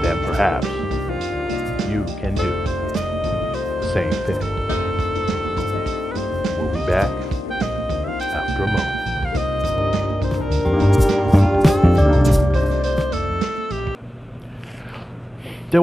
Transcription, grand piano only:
0.00 0.02 A#3 medium
0.00 0.42 A#3 medium
0.00 0.03 D4 medium
0.00 0.43 D4 medium
0.00 0.04 D#4 medium
0.00 0.43 D#4 medium
0.00 0.05 F4 medium
0.00 2.39 A4 medium
0.00 0.52 C5 medium
0.05 0.44 F4 medium
0.05 0.44 D5 loud
0.48 0.86 A#3 medium
0.48 0.86 D4 medium
0.48 0.87 D#4 medium
0.48 0.87 F4 medium
0.48 0.88 C5 medium
0.90 1.05 A#3 medium
0.90 1.06 D4 medium
0.90 1.06 D#4 medium
0.90 1.07 F4 medium
0.90 1.07 A#4 medium
1.07 1.44 A#3 medium
1.07 1.45 D4 medium
1.07 1.45 D#4 medium
1.07 1.46 F4 medium
1.07 1.46 C5 medium
1.48 2.27 A#3 medium
1.48 2.27 D#4 medium
1.48 2.28 F4 medium
1.48 2.27 D5 medium
1.48 2.28 D#5 medium
1.79 2.06 F5 medium
2.08 2.35 G5 medium
2.35 2.75 A3 loud
2.35 2.76 C4 medium
2.35 2.76 D#4 medium
2.35 2.77 F4 medium
2.35 2.77 C5 loud
2.81 3.18 A3 medium
2.81 3.19 C4 medium
2.81 3.19 D#4 medium
2.81 3.20 F4 medium
2.81 3.20 D#5 medium
3.23 3.38 A3 medium
3.23 3.39 C4 medium
3.23 3.39 D#4 medium
3.23 3.39 F4 medium
3.23 3.40 A4 medium
3.39 4.39 A3 medium
3.39 4.39 C4 medium
3.39 4.40 D#4 medium
3.39 4.40 F4 medium
3.39 4.41 D#5 medium
4.68 5.08 A3 medium
4.68 5.09 C4 medium
4.68 5.09 D#4 medium
4.68 5.09 F4 medium
4.68 5.10 C5 loud
5.14 5.51 A3 medium
5.14 5.52 C4 medium
5.14 5.52 D#4 medium
5.14 5.52 F4 medium
5.14 5.53 C5 medium
5.56 5.70 A3 medium
5.56 5.71 C4 medium
5.56 5.72 D#4 medium
5.56 5.72 F4 medium
5.56 5.72 C5 medium
5.72 6.09 A3 medium
5.72 6.09 C4 medium
5.72 6.10 D#4 medium
5.72 6.10 F4 medium
5.72 6.11 D#5 loud
6.13 6.91 A3 medium
6.13 6.92 C4 medium
6.13 6.92 D#4 medium
6.13 6.93 F4 medium
6.13 6.93 G4 medium
7.00 7.40 A#3 medium
7.00 7.41 D4 medium
7.00 7.41 D#4 medium
7.00 7.42 F4 medium
7.00 7.42 C5 loud
7.46 7.84 A#3 medium
7.46 7.84 D4 medium
7.46 7.84 D#4 medium
7.46 7.85 F4 medium
7.46 7.85 C5 medium
7.88 8.03 A#3 medium
7.88 8.04 D4 medium
7.88 8.04 D#4 medium
7.88 8.05 F4 medium
7.88 8.05 C5 medium
8.05 9.04 A#3 medium
8.05 9.04 D4 medium
8.05 9.05 D#4 medium
8.05 9.05 F4 medium
8.05 9.06 C5 medium
9.33 9.73 A#3 loud
9.33 9.73 C4 medium
9.33 9.74 D#4 loud
9.33 9.74 F4 medium
9.33 9.74 C5 loud
9.78 10.16 A#3 medium
9.78 10.16 C4 medium
9.78 10.17 D#4 medium
9.78 10.17 F4 medium
9.78 10.18 G4 medium
10.19 10.35 A#3 medium
10.19 10.36 D4 medium
10.19 10.36 D#4 medium
10.19 10.37 F4 medium
10.19 10.37 C5 medium
10.37 10.74 A#3 medium
10.37 10.75 D4 medium
10.37 10.75 D#4 medium
10.37 10.75 F4 medium
10.37 10.76 A5 medium
10.78 11.56 A#3 medium
10.78 11.57 D4 medium
10.78 11.57 D#4 medium
10.78 11.57 F4 medium
10.78 11.58 G4 medium
11.65 12.05 A3 loud
11.65 12.06 C4 medium
11.65 12.06 D#4 medium
11.65 12.06 F4 medium
11.65 12.07 C5 loud
12.11 12.48 A3 medium
12.11 12.49 C4 medium
12.11 12.49 D#4 medium
12.11 12.49 F4 medium
12.11 12.50 C5 medium
12.52 12.68 A3 medium
12.52 12.68 C4 medium
12.52 12.69 D#4 medium
12.52 12.69 F4 medium
12.52 12.69 D#5 medium
12.69 13.69 A3 medium
12.69 13.69 C4 medium
12.69 13.70 D#4 medium
12.69 13.70 F4 medium
12.69 13.70 D5 medium

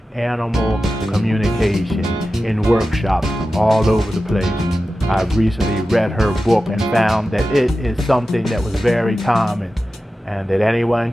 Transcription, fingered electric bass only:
0.55 0.81 A#1 medium
1.02 1.28 G2 medium
1.44 1.70 A#2 medium
1.91 2.17 D#2 medium
2.34 2.48 A#2 medium
2.63 muted fingered electric bass stroke soft
2.80 2.92 D#2 medium
2.93 3.20 A#1 medium
3.40 3.66 D#2 medium
3.83 4.09 G#1 medium
4.30 4.61 G#1 medium
4.60 4.85 F2 medium
5.02 5.28 A#1 medium

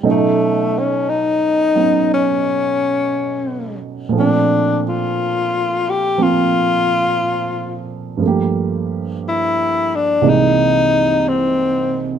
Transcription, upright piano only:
0.03 4.13 B2 soft
0.03 1.74 F#3 soft
0.03 4.13 A3 soft
0.03 1.77 C#4 soft
0.03 4.14 D#4 medium
1.75 4.14 F#3 soft
1.75 4.14 B3 soft
1.75 4.15 C#4 soft
4.09 8.19 A#2 soft
4.09 6.17 F3 soft
4.15 8.21 A3 soft
4.15 6.19 C4 soft
4.21 8.24 D4 soft
6.18 8.18 F3 soft
6.18 8.21 A#3 soft
6.18 8.22 C4 soft
8.17 10.21 G2 soft
8.17 10.22 F3 soft
8.22 10.24 A3 soft
8.22 10.22 A#3 soft
8.27 10.26 G4 soft
10.22 12.19 C2 soft
10.22 12.19 C3 soft
10.22 12.19 E3 soft
10.22 12.19 G#3 soft
10.22 12.19 A#3 soft
10.22 12.19 D#4 medium

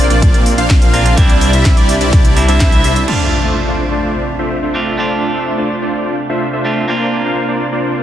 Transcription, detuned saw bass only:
0.10 0.56 A#1 loud
0.58 0.79 A#1 medium
0.82 1.15 A#1 loud
1.18 1.51 C2 loud
1.53 1.75 C2 loud
1.77 1.99 C2 loud
2.01 2.46 C2 loud
2.48 2.82 C2 loud
2.84 3.06 C2 loud

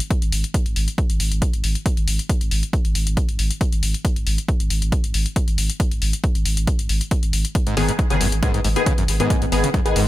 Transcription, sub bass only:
0.22 0.32 G#1 medium
0.32 0.44 G#1 loud
0.66 0.76 G#1 medium
0.76 0.88 G#1 loud
1.10 1.19 G#1 medium
1.20 1.31 G#1 loud
1.32 1.42 G#1 medium
1.54 1.63 G#1 medium
1.64 1.75 G#1 loud
1.97 2.07 G#1 medium
2.08 2.19 G#1 loud
2.41 2.51 G#1 medium
2.51 2.63 G#1 loud
2.85 2.95 G#1 medium
2.95 3.06 G#1 loud
3.07 3.17 G#1 medium
3.29 3.38 G#1 medium
3.39 3.50 G#1 loud
3.73 3.82 G#1 medium
3.83 3.94 G#1 loud
4.16 4.26 G#1 medium
4.27 4.38 G#1 loud
4.60 4.70 G#1 medium
4.70 4.81 G#1 medium
4.82 4.92 G#1 medium
5.04 5.14 G#1 medium
5.14 5.26 G#1 loud
5.48 5.57 G#1 medium
5.58 5.69 G#1 loud
5.91 6.01 G#1 medium
6.02 6.13 G#1 loud
6.35 6.45 G#1 medium
6.46 6.57 G#1 medium
6.57 6.67 G#1 medium
6.79 6.89 G#1 medium
6.89 7.01 G#1 loud
7.23 7.32 G#1 medium
7.33 7.44 G#1 loud
7.67 7.76 G#1 medium
7.77 7.88 G#1 loud
8.10 8.20 G#1 medium
8.21 8.32 G#1 medium
8.32 8.42 G#1 medium
8.54 8.64 G#1 medium
8.65 8.76 G#1 loud
8.98 9.08 G#1 medium
9.08 9.20 G#1 loud
9.42 9.51 G#1 medium
9.52 9.63 G#1 loud
9.86 9.95 G#1 medium
9.96 10.07 G#1 loud

